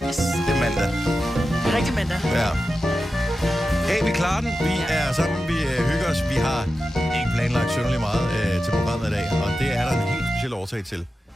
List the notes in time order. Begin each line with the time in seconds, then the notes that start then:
0.03 C#4 F5, short guiro
0.18 F2 C#4 F5, cowbell, low conga, long guiro
0.33 F4 G#5, high conga
0.47 G#1 C#4 F4 G#4, high conga, short guiro
0.62 short guiro
0.77 A#1 D4 F5, cowbell, long guiro
0.91 D4 F5
1.05 D4 F4 A#4, high conga, short guiro
1.21 A#3 D5, short guiro
1.35 D2 A#3 D5, cowbell, low conga, long guiro
1.50 A#2 A#3 D5, high conga
1.64 G#2 D4 F4 A#4, low conga, low timbale, short guiro
1.80 F2, low conga, short guiro
1.94 D#2, long guiro
2.10 F5
2.23 D#2 D#4 F#4 A#4 F#5, high conga, short guiro
2.39 F#5, short guiro
2.53 A#1 F5, long guiro
2.68 D#5, high conga
2.83 F#2 D#4 F#4 G#4 D5, high conga, short guiro
2.98 D#5, short guiro
3.12 A#1 D5, long guiro
3.28 A#4
3.41 A#1 D4 F4 A#4 D5, high conga, short guiro
3.57 short guiro
3.71 F2, long guiro
4.00 D2 D4 F4 A#4, high conga, short guiro
4.16 short guiro
4.31 D#2, long guiro
4.46 F5
4.60 D#2 D#4 F#4 A#4 F#5, high conga, short guiro
4.75 F#5, short guiro
4.89 A#1 F5, long guiro
5.05 D#5
5.18 F#2 D#4 F#4 A#4 D5, high conga, short guiro
5.34 D#5, short guiro
5.49 A#1 D5, long guiro
5.64 A#4
5.77 A#1 D4 F4 A#4 D5, high conga, short guiro
5.93 short guiro
6.08 F2, long guiro
6.36 D2 D4 F4 A#4, high conga, short guiro
6.52 short guiro
6.66 D#2, long guiro
6.80 F5
6.95 D#2 D#4 F#4 A#4 F#5, high conga, short guiro
7.09 F#5, short guiro
7.24 A#1 F5, long guiro
7.39 D#5, high conga
7.53 F#2 D#4 F#4 A#4 D5, high conga, short guiro
7.68 D#5, short guiro
7.83 A#1 D5, long guiro
7.98 A#4
8.12 A#1 D4 F4 A#4 D5, high conga, short guiro
8.28 short guiro
8.43 F2, long guiro
8.72 D2 D4 F4 A#4, high conga, short guiro
8.87 short guiro
9.02 D#2, long guiro
9.17 F5
9.31 D#2 D#4 F#4 A#4, high conga, short guiro
9.46 F#5, short guiro
9.61 A#1, long guiro
9.76 F#5
9.90 F#2 D#4 F#4 A#4 F5, high conga, short guiro
10.06 F5, short guiro
10.20 A#1, long guiro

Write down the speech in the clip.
Yes. Det er mandag. Det er rigtig mandag. Ja. Hey, vi klarer den. Vi ja. Ja. er sammen. Vi øh, hygger os. Vi har ikke planlagt synderligt meget øh, til programmet i dag, og det er der en helt speciel årsag til.